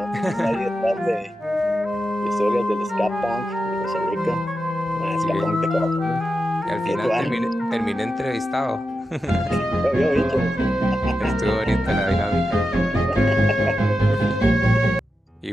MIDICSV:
0, 0, Header, 1, 9, 480
1, 0, Start_track
1, 0, Key_signature, -4, "major"
1, 0, Tempo, 433526
1, 370, Time_signature, 6, 3, 24, 8
1, 2291, Tempo, 415512
1, 4702, Key_signature, -4, "minor"
1, 8051, Tempo, 443459
1, 11411, Tempo, 430416
1, 13811, Tempo, 420168
1, 16873, End_track
2, 0, Start_track
2, 0, Title_t, "Flute"
2, 0, Program_c, 0, 73
2, 0, Note_on_c, 0, 80, 51
2, 358, Note_off_c, 0, 80, 0
2, 364, Note_on_c, 0, 82, 59
2, 605, Note_on_c, 0, 79, 52
2, 621, Note_off_c, 0, 82, 0
2, 1081, Note_on_c, 0, 77, 52
2, 1098, Note_off_c, 0, 79, 0
2, 1315, Note_off_c, 0, 77, 0
2, 1557, Note_on_c, 0, 75, 62
2, 2018, Note_off_c, 0, 75, 0
2, 2049, Note_on_c, 0, 84, 72
2, 3223, Note_off_c, 0, 84, 0
2, 3241, Note_on_c, 0, 82, 71
2, 3476, Note_off_c, 0, 82, 0
2, 3482, Note_on_c, 0, 80, 73
2, 3962, Note_off_c, 0, 80, 0
2, 3971, Note_on_c, 0, 82, 75
2, 4350, Note_on_c, 0, 84, 72
2, 4368, Note_off_c, 0, 82, 0
2, 4451, Note_on_c, 0, 82, 78
2, 4469, Note_off_c, 0, 84, 0
2, 4697, Note_off_c, 0, 82, 0
2, 4703, Note_on_c, 0, 84, 73
2, 5053, Note_off_c, 0, 84, 0
2, 5065, Note_on_c, 0, 85, 77
2, 5117, Note_off_c, 0, 85, 0
2, 5186, Note_on_c, 0, 84, 83
2, 6134, Note_on_c, 0, 88, 76
2, 6151, Note_off_c, 0, 84, 0
2, 6499, Note_on_c, 0, 89, 71
2, 6517, Note_off_c, 0, 88, 0
2, 6602, Note_on_c, 0, 88, 76
2, 6620, Note_off_c, 0, 89, 0
2, 6832, Note_off_c, 0, 88, 0
2, 6839, Note_on_c, 0, 79, 75
2, 7068, Note_on_c, 0, 80, 68
2, 7086, Note_off_c, 0, 79, 0
2, 7553, Note_on_c, 0, 82, 66
2, 7570, Note_off_c, 0, 80, 0
2, 7929, Note_on_c, 0, 84, 51
2, 7947, Note_off_c, 0, 82, 0
2, 8033, Note_on_c, 0, 85, 57
2, 8050, Note_off_c, 0, 84, 0
2, 8274, Note_off_c, 0, 85, 0
2, 8279, Note_on_c, 0, 84, 62
2, 8627, Note_off_c, 0, 84, 0
2, 8643, Note_on_c, 0, 82, 52
2, 8760, Note_on_c, 0, 80, 51
2, 8777, Note_off_c, 0, 82, 0
2, 8998, Note_off_c, 0, 80, 0
2, 9005, Note_on_c, 0, 79, 51
2, 10202, Note_off_c, 0, 79, 0
2, 16873, End_track
3, 0, Start_track
3, 0, Title_t, "Violin section"
3, 0, Program_c, 1, 48
3, 10475, Note_on_c, 1, 77, 64
3, 10692, Note_off_c, 1, 77, 0
3, 10710, Note_on_c, 1, 75, 64
3, 11174, Note_on_c, 1, 73, 58
3, 11180, Note_off_c, 1, 75, 0
3, 11405, Note_off_c, 1, 73, 0
3, 11407, Note_on_c, 1, 72, 57
3, 11642, Note_on_c, 1, 73, 65
3, 11649, Note_off_c, 1, 72, 0
3, 11887, Note_off_c, 1, 73, 0
3, 11891, Note_on_c, 1, 72, 66
3, 12598, Note_off_c, 1, 72, 0
3, 12619, Note_on_c, 1, 70, 65
3, 13320, Note_off_c, 1, 70, 0
3, 13330, Note_on_c, 1, 79, 89
3, 13566, Note_off_c, 1, 79, 0
3, 13571, Note_on_c, 1, 77, 68
3, 14044, Note_off_c, 1, 77, 0
3, 14063, Note_on_c, 1, 75, 71
3, 14299, Note_off_c, 1, 75, 0
3, 14308, Note_on_c, 1, 73, 73
3, 14537, Note_on_c, 1, 75, 75
3, 14542, Note_off_c, 1, 73, 0
3, 14629, Note_off_c, 1, 75, 0
3, 14785, Note_on_c, 1, 73, 78
3, 15492, Note_off_c, 1, 73, 0
3, 15506, Note_on_c, 1, 72, 79
3, 16204, Note_off_c, 1, 72, 0
3, 16222, Note_on_c, 1, 73, 88
3, 16873, Note_off_c, 1, 73, 0
3, 16873, End_track
4, 0, Start_track
4, 0, Title_t, "Oboe"
4, 0, Program_c, 2, 68
4, 0, Note_on_c, 2, 68, 50
4, 368, Note_on_c, 2, 70, 58
4, 384, Note_off_c, 2, 68, 0
4, 614, Note_on_c, 2, 67, 51
4, 630, Note_off_c, 2, 70, 0
4, 1080, Note_on_c, 2, 65, 43
4, 1096, Note_off_c, 2, 67, 0
4, 1314, Note_off_c, 2, 65, 0
4, 1562, Note_on_c, 2, 63, 48
4, 2045, Note_on_c, 2, 72, 65
4, 2062, Note_off_c, 2, 63, 0
4, 3233, Note_off_c, 2, 72, 0
4, 3239, Note_on_c, 2, 70, 66
4, 3351, Note_off_c, 2, 70, 0
4, 3483, Note_on_c, 2, 68, 67
4, 3971, Note_on_c, 2, 70, 57
4, 3988, Note_off_c, 2, 68, 0
4, 4339, Note_on_c, 2, 72, 53
4, 4357, Note_off_c, 2, 70, 0
4, 4451, Note_off_c, 2, 72, 0
4, 4457, Note_on_c, 2, 70, 62
4, 4567, Note_off_c, 2, 70, 0
4, 4701, Note_on_c, 2, 72, 73
4, 5052, Note_off_c, 2, 72, 0
4, 5060, Note_on_c, 2, 73, 61
4, 5170, Note_off_c, 2, 73, 0
4, 5177, Note_on_c, 2, 72, 71
4, 6114, Note_off_c, 2, 72, 0
4, 6129, Note_on_c, 2, 76, 71
4, 6473, Note_off_c, 2, 76, 0
4, 6480, Note_on_c, 2, 77, 65
4, 6594, Note_off_c, 2, 77, 0
4, 6601, Note_on_c, 2, 76, 59
4, 6708, Note_off_c, 2, 76, 0
4, 6828, Note_on_c, 2, 67, 60
4, 7063, Note_off_c, 2, 67, 0
4, 7070, Note_on_c, 2, 68, 63
4, 7547, Note_on_c, 2, 70, 60
4, 7565, Note_off_c, 2, 68, 0
4, 7915, Note_off_c, 2, 70, 0
4, 7922, Note_on_c, 2, 72, 52
4, 7978, Note_off_c, 2, 72, 0
4, 8044, Note_on_c, 2, 73, 54
4, 8268, Note_on_c, 2, 72, 48
4, 8284, Note_off_c, 2, 73, 0
4, 8637, Note_on_c, 2, 70, 41
4, 8653, Note_off_c, 2, 72, 0
4, 8758, Note_on_c, 2, 68, 44
4, 8774, Note_off_c, 2, 70, 0
4, 9000, Note_on_c, 2, 67, 46
4, 9017, Note_off_c, 2, 68, 0
4, 10224, Note_off_c, 2, 67, 0
4, 10462, Note_on_c, 2, 77, 80
4, 10570, Note_off_c, 2, 77, 0
4, 10696, Note_on_c, 2, 75, 73
4, 11156, Note_off_c, 2, 75, 0
4, 11162, Note_on_c, 2, 73, 67
4, 11396, Note_off_c, 2, 73, 0
4, 11402, Note_on_c, 2, 72, 68
4, 11642, Note_off_c, 2, 72, 0
4, 11647, Note_on_c, 2, 73, 75
4, 11866, Note_off_c, 2, 73, 0
4, 11873, Note_on_c, 2, 72, 80
4, 12599, Note_on_c, 2, 70, 76
4, 12616, Note_off_c, 2, 72, 0
4, 13303, Note_off_c, 2, 70, 0
4, 13310, Note_on_c, 2, 79, 95
4, 13548, Note_on_c, 2, 77, 81
4, 13565, Note_off_c, 2, 79, 0
4, 14042, Note_off_c, 2, 77, 0
4, 14049, Note_on_c, 2, 75, 86
4, 14287, Note_on_c, 2, 73, 78
4, 14304, Note_off_c, 2, 75, 0
4, 14538, Note_on_c, 2, 75, 88
4, 14555, Note_off_c, 2, 73, 0
4, 14773, Note_off_c, 2, 75, 0
4, 14779, Note_on_c, 2, 73, 101
4, 15492, Note_on_c, 2, 72, 84
4, 15509, Note_off_c, 2, 73, 0
4, 16205, Note_off_c, 2, 72, 0
4, 16211, Note_on_c, 2, 73, 103
4, 16873, Note_off_c, 2, 73, 0
4, 16873, End_track
5, 0, Start_track
5, 0, Title_t, "Violin section"
5, 0, Program_c, 3, 48
5, 10460, Note_on_c, 3, 65, 50
5, 10461, Note_on_c, 3, 68, 53
5, 10547, Note_off_c, 3, 65, 0
5, 10547, Note_off_c, 3, 68, 0
5, 10691, Note_on_c, 3, 68, 44
5, 10697, Note_on_c, 3, 65, 47
5, 10778, Note_off_c, 3, 68, 0
5, 10783, Note_off_c, 3, 65, 0
5, 10933, Note_on_c, 3, 68, 44
5, 10939, Note_on_c, 3, 65, 47
5, 11019, Note_off_c, 3, 68, 0
5, 11026, Note_off_c, 3, 65, 0
5, 11184, Note_on_c, 3, 65, 48
5, 11185, Note_on_c, 3, 68, 45
5, 11270, Note_off_c, 3, 65, 0
5, 11271, Note_off_c, 3, 68, 0
5, 11419, Note_on_c, 3, 65, 48
5, 11419, Note_on_c, 3, 68, 44
5, 11508, Note_off_c, 3, 65, 0
5, 11508, Note_off_c, 3, 68, 0
5, 11651, Note_on_c, 3, 65, 49
5, 11655, Note_on_c, 3, 68, 48
5, 11740, Note_off_c, 3, 65, 0
5, 11744, Note_off_c, 3, 68, 0
5, 11898, Note_on_c, 3, 67, 53
5, 11899, Note_on_c, 3, 64, 58
5, 11987, Note_off_c, 3, 67, 0
5, 11988, Note_off_c, 3, 64, 0
5, 12139, Note_on_c, 3, 64, 49
5, 12143, Note_on_c, 3, 67, 47
5, 12228, Note_off_c, 3, 64, 0
5, 12232, Note_off_c, 3, 67, 0
5, 12388, Note_on_c, 3, 64, 46
5, 12390, Note_on_c, 3, 67, 44
5, 12477, Note_off_c, 3, 64, 0
5, 12480, Note_off_c, 3, 67, 0
5, 12621, Note_on_c, 3, 67, 47
5, 12628, Note_on_c, 3, 64, 48
5, 12711, Note_off_c, 3, 67, 0
5, 12717, Note_off_c, 3, 64, 0
5, 12860, Note_on_c, 3, 67, 47
5, 12861, Note_on_c, 3, 64, 50
5, 12950, Note_off_c, 3, 64, 0
5, 12950, Note_off_c, 3, 67, 0
5, 13094, Note_on_c, 3, 67, 52
5, 13099, Note_on_c, 3, 64, 54
5, 13183, Note_off_c, 3, 67, 0
5, 13188, Note_off_c, 3, 64, 0
5, 13334, Note_on_c, 3, 65, 63
5, 13334, Note_on_c, 3, 68, 66
5, 13423, Note_off_c, 3, 65, 0
5, 13423, Note_off_c, 3, 68, 0
5, 13574, Note_on_c, 3, 65, 50
5, 13579, Note_on_c, 3, 68, 55
5, 13664, Note_off_c, 3, 65, 0
5, 13668, Note_off_c, 3, 68, 0
5, 13815, Note_on_c, 3, 68, 54
5, 13819, Note_on_c, 3, 65, 51
5, 13906, Note_off_c, 3, 68, 0
5, 13910, Note_off_c, 3, 65, 0
5, 14047, Note_on_c, 3, 65, 60
5, 14049, Note_on_c, 3, 68, 62
5, 14138, Note_off_c, 3, 65, 0
5, 14141, Note_off_c, 3, 68, 0
5, 14290, Note_on_c, 3, 68, 50
5, 14291, Note_on_c, 3, 65, 54
5, 14382, Note_off_c, 3, 65, 0
5, 14382, Note_off_c, 3, 68, 0
5, 14535, Note_on_c, 3, 65, 56
5, 14536, Note_on_c, 3, 68, 59
5, 14626, Note_off_c, 3, 65, 0
5, 14627, Note_off_c, 3, 68, 0
5, 14769, Note_on_c, 3, 68, 64
5, 14770, Note_on_c, 3, 65, 69
5, 14860, Note_off_c, 3, 68, 0
5, 14862, Note_off_c, 3, 65, 0
5, 15015, Note_on_c, 3, 65, 57
5, 15023, Note_on_c, 3, 68, 60
5, 15107, Note_off_c, 3, 65, 0
5, 15114, Note_off_c, 3, 68, 0
5, 15259, Note_on_c, 3, 65, 57
5, 15261, Note_on_c, 3, 68, 57
5, 15351, Note_off_c, 3, 65, 0
5, 15352, Note_off_c, 3, 68, 0
5, 15490, Note_on_c, 3, 65, 63
5, 15498, Note_on_c, 3, 68, 57
5, 15581, Note_off_c, 3, 65, 0
5, 15589, Note_off_c, 3, 68, 0
5, 15739, Note_on_c, 3, 68, 57
5, 15741, Note_on_c, 3, 65, 60
5, 15830, Note_off_c, 3, 68, 0
5, 15833, Note_off_c, 3, 65, 0
5, 15968, Note_on_c, 3, 68, 57
5, 15972, Note_on_c, 3, 65, 60
5, 16059, Note_off_c, 3, 68, 0
5, 16063, Note_off_c, 3, 65, 0
5, 16211, Note_on_c, 3, 67, 72
5, 16212, Note_on_c, 3, 73, 70
5, 16303, Note_off_c, 3, 67, 0
5, 16303, Note_off_c, 3, 73, 0
5, 16446, Note_on_c, 3, 67, 59
5, 16450, Note_on_c, 3, 73, 62
5, 16537, Note_off_c, 3, 67, 0
5, 16541, Note_off_c, 3, 73, 0
5, 16680, Note_on_c, 3, 67, 58
5, 16686, Note_on_c, 3, 73, 53
5, 16772, Note_off_c, 3, 67, 0
5, 16777, Note_off_c, 3, 73, 0
5, 16873, End_track
6, 0, Start_track
6, 0, Title_t, "Viola section"
6, 0, Program_c, 4, 48
6, 10463, Note_on_c, 4, 56, 49
6, 10463, Note_on_c, 4, 60, 46
6, 10549, Note_off_c, 4, 56, 0
6, 10549, Note_off_c, 4, 60, 0
6, 10698, Note_on_c, 4, 60, 43
6, 10701, Note_on_c, 4, 56, 40
6, 10785, Note_off_c, 4, 60, 0
6, 10787, Note_off_c, 4, 56, 0
6, 10942, Note_on_c, 4, 60, 45
6, 10946, Note_on_c, 4, 56, 46
6, 11029, Note_off_c, 4, 60, 0
6, 11032, Note_off_c, 4, 56, 0
6, 11172, Note_on_c, 4, 56, 46
6, 11173, Note_on_c, 4, 60, 46
6, 11259, Note_off_c, 4, 56, 0
6, 11260, Note_off_c, 4, 60, 0
6, 11412, Note_on_c, 4, 60, 47
6, 11414, Note_on_c, 4, 56, 46
6, 11501, Note_off_c, 4, 60, 0
6, 11503, Note_off_c, 4, 56, 0
6, 11640, Note_on_c, 4, 60, 47
6, 11643, Note_on_c, 4, 56, 42
6, 11730, Note_off_c, 4, 60, 0
6, 11733, Note_off_c, 4, 56, 0
6, 11879, Note_on_c, 4, 60, 51
6, 11881, Note_on_c, 4, 58, 45
6, 11968, Note_off_c, 4, 60, 0
6, 11970, Note_off_c, 4, 58, 0
6, 12128, Note_on_c, 4, 58, 44
6, 12131, Note_on_c, 4, 60, 46
6, 12217, Note_off_c, 4, 58, 0
6, 12220, Note_off_c, 4, 60, 0
6, 12375, Note_on_c, 4, 60, 50
6, 12376, Note_on_c, 4, 58, 49
6, 12465, Note_off_c, 4, 58, 0
6, 12465, Note_off_c, 4, 60, 0
6, 12607, Note_on_c, 4, 58, 50
6, 12611, Note_on_c, 4, 60, 47
6, 12696, Note_off_c, 4, 58, 0
6, 12700, Note_off_c, 4, 60, 0
6, 12854, Note_on_c, 4, 60, 49
6, 12855, Note_on_c, 4, 58, 49
6, 12943, Note_off_c, 4, 60, 0
6, 12944, Note_off_c, 4, 58, 0
6, 13093, Note_on_c, 4, 60, 54
6, 13096, Note_on_c, 4, 58, 50
6, 13182, Note_off_c, 4, 60, 0
6, 13185, Note_off_c, 4, 58, 0
6, 13330, Note_on_c, 4, 60, 58
6, 13331, Note_on_c, 4, 56, 55
6, 13419, Note_off_c, 4, 60, 0
6, 13420, Note_off_c, 4, 56, 0
6, 13571, Note_on_c, 4, 60, 54
6, 13572, Note_on_c, 4, 56, 52
6, 13661, Note_off_c, 4, 56, 0
6, 13661, Note_off_c, 4, 60, 0
6, 13812, Note_on_c, 4, 60, 57
6, 13813, Note_on_c, 4, 56, 47
6, 13903, Note_off_c, 4, 60, 0
6, 13904, Note_off_c, 4, 56, 0
6, 14055, Note_on_c, 4, 56, 51
6, 14055, Note_on_c, 4, 60, 58
6, 14147, Note_off_c, 4, 56, 0
6, 14147, Note_off_c, 4, 60, 0
6, 14288, Note_on_c, 4, 56, 53
6, 14289, Note_on_c, 4, 60, 55
6, 14379, Note_off_c, 4, 56, 0
6, 14380, Note_off_c, 4, 60, 0
6, 14531, Note_on_c, 4, 56, 61
6, 14532, Note_on_c, 4, 60, 52
6, 14622, Note_off_c, 4, 56, 0
6, 14624, Note_off_c, 4, 60, 0
6, 14779, Note_on_c, 4, 56, 63
6, 14781, Note_on_c, 4, 60, 64
6, 14871, Note_off_c, 4, 56, 0
6, 14872, Note_off_c, 4, 60, 0
6, 15020, Note_on_c, 4, 60, 59
6, 15022, Note_on_c, 4, 56, 56
6, 15112, Note_off_c, 4, 60, 0
6, 15113, Note_off_c, 4, 56, 0
6, 15265, Note_on_c, 4, 56, 56
6, 15265, Note_on_c, 4, 60, 56
6, 15357, Note_off_c, 4, 56, 0
6, 15357, Note_off_c, 4, 60, 0
6, 15497, Note_on_c, 4, 60, 53
6, 15498, Note_on_c, 4, 56, 56
6, 15588, Note_off_c, 4, 60, 0
6, 15590, Note_off_c, 4, 56, 0
6, 15739, Note_on_c, 4, 60, 63
6, 15741, Note_on_c, 4, 56, 62
6, 15831, Note_off_c, 4, 60, 0
6, 15833, Note_off_c, 4, 56, 0
6, 15974, Note_on_c, 4, 60, 63
6, 15975, Note_on_c, 4, 56, 59
6, 16066, Note_off_c, 4, 60, 0
6, 16067, Note_off_c, 4, 56, 0
6, 16213, Note_on_c, 4, 55, 61
6, 16213, Note_on_c, 4, 58, 64
6, 16304, Note_off_c, 4, 55, 0
6, 16304, Note_off_c, 4, 58, 0
6, 16454, Note_on_c, 4, 58, 52
6, 16456, Note_on_c, 4, 55, 53
6, 16545, Note_off_c, 4, 58, 0
6, 16548, Note_off_c, 4, 55, 0
6, 16685, Note_on_c, 4, 55, 58
6, 16689, Note_on_c, 4, 58, 62
6, 16777, Note_off_c, 4, 55, 0
6, 16781, Note_off_c, 4, 58, 0
6, 16873, End_track
7, 0, Start_track
7, 0, Title_t, "French horn section"
7, 0, Program_c, 5, 60
7, 0, Note_on_c, 5, 56, 50
7, 368, Note_off_c, 5, 56, 0
7, 378, Note_on_c, 5, 58, 59
7, 613, Note_off_c, 5, 58, 0
7, 619, Note_on_c, 5, 55, 51
7, 1084, Note_off_c, 5, 55, 0
7, 1084, Note_on_c, 5, 53, 52
7, 1188, Note_off_c, 5, 53, 0
7, 1572, Note_on_c, 5, 51, 47
7, 1681, Note_off_c, 5, 51, 0
7, 1810, Note_on_c, 5, 56, 52
7, 3205, Note_off_c, 5, 56, 0
7, 3247, Note_on_c, 5, 55, 64
7, 4698, Note_on_c, 5, 52, 73
7, 4700, Note_off_c, 5, 55, 0
7, 7512, Note_off_c, 5, 52, 0
7, 7560, Note_on_c, 5, 53, 59
7, 8268, Note_off_c, 5, 53, 0
7, 8281, Note_on_c, 5, 58, 46
7, 8991, Note_on_c, 5, 60, 43
7, 9000, Note_off_c, 5, 58, 0
7, 10195, Note_off_c, 5, 60, 0
7, 16873, End_track
8, 0, Start_track
8, 0, Title_t, "Cello section"
8, 0, Program_c, 6, 48
8, 10464, Note_on_c, 6, 41, 50
8, 10550, Note_off_c, 6, 41, 0
8, 10708, Note_on_c, 6, 41, 50
8, 10795, Note_off_c, 6, 41, 0
8, 10939, Note_on_c, 6, 41, 52
8, 11026, Note_off_c, 6, 41, 0
8, 11177, Note_on_c, 6, 41, 53
8, 11264, Note_off_c, 6, 41, 0
8, 11409, Note_on_c, 6, 41, 51
8, 11498, Note_off_c, 6, 41, 0
8, 11650, Note_on_c, 6, 41, 58
8, 11740, Note_off_c, 6, 41, 0
8, 11892, Note_on_c, 6, 36, 60
8, 11981, Note_off_c, 6, 36, 0
8, 12133, Note_on_c, 6, 36, 51
8, 12222, Note_off_c, 6, 36, 0
8, 12374, Note_on_c, 6, 36, 57
8, 12463, Note_off_c, 6, 36, 0
8, 12619, Note_on_c, 6, 36, 64
8, 12709, Note_off_c, 6, 36, 0
8, 12858, Note_on_c, 6, 36, 50
8, 12947, Note_off_c, 6, 36, 0
8, 13094, Note_on_c, 6, 36, 61
8, 13183, Note_off_c, 6, 36, 0
8, 13340, Note_on_c, 6, 41, 62
8, 13429, Note_off_c, 6, 41, 0
8, 13579, Note_on_c, 6, 41, 65
8, 13668, Note_off_c, 6, 41, 0
8, 13819, Note_on_c, 6, 41, 64
8, 13911, Note_off_c, 6, 41, 0
8, 14062, Note_on_c, 6, 41, 62
8, 14153, Note_off_c, 6, 41, 0
8, 14296, Note_on_c, 6, 41, 64
8, 14387, Note_off_c, 6, 41, 0
8, 14534, Note_on_c, 6, 41, 71
8, 14626, Note_off_c, 6, 41, 0
8, 14776, Note_on_c, 6, 44, 69
8, 14867, Note_off_c, 6, 44, 0
8, 15027, Note_on_c, 6, 44, 67
8, 15118, Note_off_c, 6, 44, 0
8, 15265, Note_on_c, 6, 44, 66
8, 15357, Note_off_c, 6, 44, 0
8, 15507, Note_on_c, 6, 44, 69
8, 15598, Note_off_c, 6, 44, 0
8, 15736, Note_on_c, 6, 44, 60
8, 15828, Note_off_c, 6, 44, 0
8, 15979, Note_on_c, 6, 44, 67
8, 16071, Note_off_c, 6, 44, 0
8, 16214, Note_on_c, 6, 46, 74
8, 16305, Note_off_c, 6, 46, 0
8, 16457, Note_on_c, 6, 46, 66
8, 16548, Note_off_c, 6, 46, 0
8, 16690, Note_on_c, 6, 46, 66
8, 16781, Note_off_c, 6, 46, 0
8, 16873, End_track
9, 0, Start_track
9, 0, Title_t, "Double bass section"
9, 0, Program_c, 7, 48
9, 10463, Note_on_c, 7, 29, 56
9, 10550, Note_off_c, 7, 29, 0
9, 10699, Note_on_c, 7, 29, 55
9, 10785, Note_off_c, 7, 29, 0
9, 10940, Note_on_c, 7, 29, 48
9, 11027, Note_off_c, 7, 29, 0
9, 11176, Note_on_c, 7, 29, 53
9, 11262, Note_off_c, 7, 29, 0
9, 11409, Note_on_c, 7, 29, 49
9, 11498, Note_off_c, 7, 29, 0
9, 11644, Note_on_c, 7, 29, 57
9, 11733, Note_off_c, 7, 29, 0
9, 11888, Note_on_c, 7, 36, 61
9, 11978, Note_off_c, 7, 36, 0
9, 12131, Note_on_c, 7, 36, 52
9, 12221, Note_off_c, 7, 36, 0
9, 12371, Note_on_c, 7, 36, 53
9, 12460, Note_off_c, 7, 36, 0
9, 12606, Note_on_c, 7, 36, 56
9, 12695, Note_off_c, 7, 36, 0
9, 12846, Note_on_c, 7, 36, 56
9, 12936, Note_off_c, 7, 36, 0
9, 13090, Note_on_c, 7, 36, 65
9, 13179, Note_off_c, 7, 36, 0
9, 13327, Note_on_c, 7, 29, 65
9, 13416, Note_off_c, 7, 29, 0
9, 13568, Note_on_c, 7, 29, 59
9, 13657, Note_off_c, 7, 29, 0
9, 13809, Note_on_c, 7, 29, 55
9, 13900, Note_off_c, 7, 29, 0
9, 14049, Note_on_c, 7, 29, 53
9, 14141, Note_off_c, 7, 29, 0
9, 14286, Note_on_c, 7, 29, 64
9, 14377, Note_off_c, 7, 29, 0
9, 14531, Note_on_c, 7, 29, 67
9, 14622, Note_off_c, 7, 29, 0
9, 14775, Note_on_c, 7, 32, 74
9, 14866, Note_off_c, 7, 32, 0
9, 15021, Note_on_c, 7, 32, 66
9, 15112, Note_off_c, 7, 32, 0
9, 15261, Note_on_c, 7, 32, 65
9, 15353, Note_off_c, 7, 32, 0
9, 15505, Note_on_c, 7, 32, 66
9, 15596, Note_off_c, 7, 32, 0
9, 15741, Note_on_c, 7, 32, 68
9, 15832, Note_off_c, 7, 32, 0
9, 15971, Note_on_c, 7, 32, 71
9, 16063, Note_off_c, 7, 32, 0
9, 16217, Note_on_c, 7, 34, 82
9, 16309, Note_off_c, 7, 34, 0
9, 16452, Note_on_c, 7, 34, 72
9, 16543, Note_off_c, 7, 34, 0
9, 16692, Note_on_c, 7, 34, 65
9, 16783, Note_off_c, 7, 34, 0
9, 16873, End_track
0, 0, End_of_file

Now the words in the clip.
hombre que está ahí detrás de historias del ska punk de Costa Rica, más ska punk de corazón. Y al final terminé, entrevistado. Yo, yo, Estuvo bonita la dinámica. y